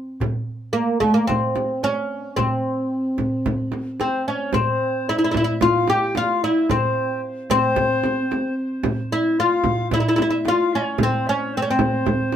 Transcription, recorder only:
4.00 C5
4.26 E5
4.31 C#5
4.53 C5
5.09 E5
5.63 F5
5.90 G5
6.16 F5
6.44 E5
6.72 C5
7.51 C5
9.13 E5
9.39 F5
9.91 E5
10.47 F5
10.73 C#5
11.01 C5
11.27 C#5 E5
11.54 C5
11.68 C5

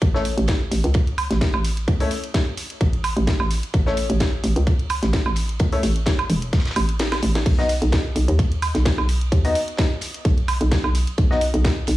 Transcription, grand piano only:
0.14 A3 C#4 E4 C#5
2.00 A3 C#4 E4 C#5
3.86 A3 C#4 E4 C#5
5.72 A3 C#4 E4 C#5
7.58 B3 D#4 F#4 D#5
9.45 B3 D#4 F#4 D#5
11.31 B3 D#4 F#4 D#5

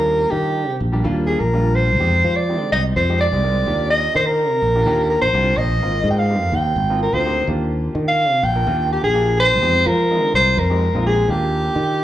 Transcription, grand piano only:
Already playing: G3 A#3 D4 F4
0.92 G3 A#3 D4 G4
1.04 G3 A#3 D4 F4
1.53 G3 A#3 D4 F4
2.00 G#3 C4 D#4 G4
2.49 G#3 C4 D#4 G4
3.09 G#3 C4 D#4 G4
3.32 G#3 C4 D#4 G4
3.43 G#3 C4 D#4 A#4
3.67 A#3 D4 F4 G4
4.75 A#3 D4 F4 G4
4.86 A#3 D4 F4 G4
5.34 A#3 D4 F4 G4
5.82 A#3 C4 D#4 F4
6.29 A#3 C4 D#4 G4
6.89 A#3 C4 D#4 F4
7.12 A#3 C4 D#4 F4
7.25 A#3 C4 D#4 G4
7.48 A#3 D4 F4 G4
8.55 A#3 D4 F4 A#4
8.66 A#3 D4 F4 A#4
9.14 A#3 D4 F4 G4
9.62 G#3 C4 D#4 G4
10.10 G#3 C4 D#4 F4
10.70 G#3 C4 D#4 G4
10.95 G#3 C4 D#4 F4
11.05 G#3 C4 D#4 G4
11.30 A#3 D4 F4 G4

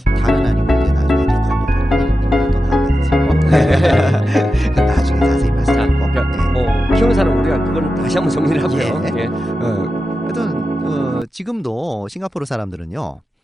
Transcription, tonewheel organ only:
0.06 E3 A3 C#4 F#4
1.68 F3 B3 C#4 G#4
2.89 B4 F5
3.11 G#4 C#5
3.30 F#3 C4 D#4 G#4
4.54 A#4 D#5
4.78 F#4 C5
4.97 F3 B3 C#4 G#4
5.69 C#5
5.91 F5
6.39 F5
6.69 G#5
6.92 E3 A3 C#4 F#4

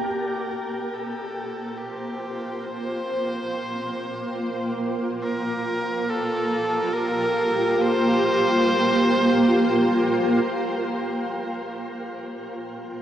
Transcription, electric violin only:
0.05 A#4
0.93 A4
1.78 G4
2.64 C5
5.23 A#4
6.10 A4
6.94 A#4
7.81 C5

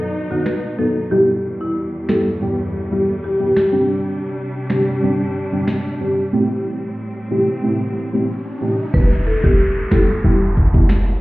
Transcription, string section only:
Already playing: B2 F#3 D#4
1.11 E2 G3
3.72 C3 D4
6.33 A2 C4

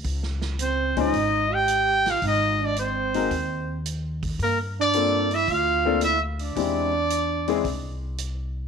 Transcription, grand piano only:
0.97 G#3 C#4 D#4 F4 C5
3.15 G#3 C4 D#4 F#4 A#4
4.94 A#3 C4 D4 F4 A4
5.85 A#3 C4 D4 F4 A4
6.56 G#3 C4 D4 E4 G4
7.48 G#3 C4 D4 E4 G#4

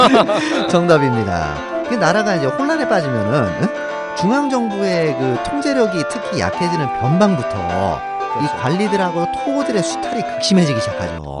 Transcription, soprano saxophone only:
Already playing: F4
0.09 E4
0.54 G4
0.68 F4
0.96 A4
1.26 F4
1.72 E4
1.85 D4
2.13 F4
2.29 E4
2.43 D4
2.59 F4
2.72 E4
3.00 D4

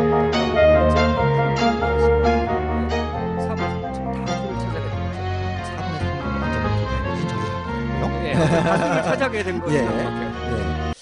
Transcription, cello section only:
Already playing: D#2
0.54 D#2
1.18 C#2
1.82 D2
2.46 D#2
3.15 F2
3.83 C2
4.51 A#2
4.72 G#2
4.93 F2
5.15 F#2
5.58 F2
5.79 F#2
6.00 F2
6.22 C#2
6.43 D#2
6.64 G#2
6.85 C3
7.05 F2
7.69 C#2
8.34 F2
9.68 A#2
10.33 D#2

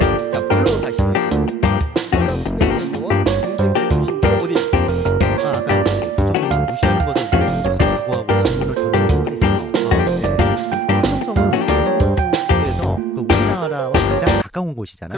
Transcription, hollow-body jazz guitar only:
0.01 F3 A#3 D4 G4
0.19 muted hollow-body jazz guitar stroke
0.33 muted hollow-body jazz guitar stroke
0.50 F3 A#3 D4 G4
0.66 muted hollow-body jazz guitar stroke
0.83 muted hollow-body jazz guitar stroke
1.15 F3 A#3 D4 G4
1.31 muted hollow-body jazz guitar stroke
1.48 muted hollow-body jazz guitar stroke
1.63 F3 A#3 D4 G4
1.81 muted hollow-body jazz guitar stroke
1.96 muted hollow-body jazz guitar stroke
2.13 F3 A#3 D4 G4
2.28 muted hollow-body jazz guitar stroke
2.46 muted hollow-body jazz guitar stroke
2.61 F3 A#3 D4 G4
2.78 muted hollow-body jazz guitar stroke
2.93 muted hollow-body jazz guitar stroke
3.10 F3 A#3 D4 G4
3.26 muted hollow-body jazz guitar stroke
3.43 muted hollow-body jazz guitar stroke
3.75 F3 A#3 D4 G4
3.91 muted hollow-body jazz guitar stroke
4.08 muted hollow-body jazz guitar stroke
4.23 F3 A#3 D4 G4
4.41 muted hollow-body jazz guitar stroke
4.56 muted hollow-body jazz guitar stroke
4.73 F3 A#3 D4 G4
4.89 muted hollow-body jazz guitar stroke
5.06 muted hollow-body jazz guitar stroke
5.21 F3 A#3 D4 G4
5.38 muted hollow-body jazz guitar stroke
5.53 muted hollow-body jazz guitar stroke
5.69 F3 A#3 D4 G4
5.85 muted hollow-body jazz guitar stroke
6.02 muted hollow-body jazz guitar stroke
6.35 F3 A#3 D4 G4
6.51 muted hollow-body jazz guitar stroke
6.68 muted hollow-body jazz guitar stroke
6.83 F3 A#3 D4 G4
7.00 muted hollow-body jazz guitar stroke
7.16 muted hollow-body jazz guitar stroke
7.33 F3 A#3 D4 G4
7.49 muted hollow-body jazz guitar stroke
7.66 muted hollow-body jazz guitar stroke
7.80 F3 A#3 D4 G4
7.99 muted hollow-body jazz guitar stroke
8.12 muted hollow-body jazz guitar stroke
8.29 F3 A#3 D4 G4
8.44 muted hollow-body jazz guitar stroke
8.61 muted hollow-body jazz guitar stroke
8.94 F3 A#3 D4 G4
9.09 muted hollow-body jazz guitar stroke
9.27 muted hollow-body jazz guitar stroke
9.42 F3 A#3 D4 G4
9.60 muted hollow-body jazz guitar stroke
9.75 muted hollow-body jazz guitar stroke
9.91 F3 A#3 D4 G4
10.07 muted hollow-body jazz guitar stroke
10.24 muted hollow-body jazz guitar stroke
10.39 F3 A#3 D4 G4
10.56 muted hollow-body jazz guitar stroke
10.72 muted hollow-body jazz guitar stroke
10.89 F3 A#3 D4 G4
11.04 muted hollow-body jazz guitar stroke
11.21 muted hollow-body jazz guitar stroke
11.53 F3 A#3 D4 G4
11.68 F3 A#3 D4 G4
12.00 muted hollow-body jazz guitar stroke
12.17 muted hollow-body jazz guitar stroke
12.33 muted hollow-body jazz guitar stroke
12.49 F3 A#3 D4 G4
12.65 muted hollow-body jazz guitar stroke
12.82 muted hollow-body jazz guitar stroke
13.30 F3 A#3 D4 G4
13.95 F3 A#3 D4 G4
14.27 F3 A#3 D4 G4

